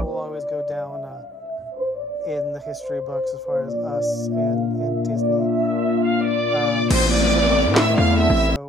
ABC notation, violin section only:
X:1
M:4/4
L:1/8
Q:1/4=140
K:Cmix
V:1 name="Violin section"
[cc'] [dd']3 [ee'] [ff'] [ee']2 | [cc'] [dd']3 [ee'] [cc']3 | [cc'] [dd']3 [ee'] [ff'] [ee']2 | [dd'] [ee']3 [ff'] [dd']3 |
[cc'] [dd']3 [ee'] [ff'] [ee']2 |]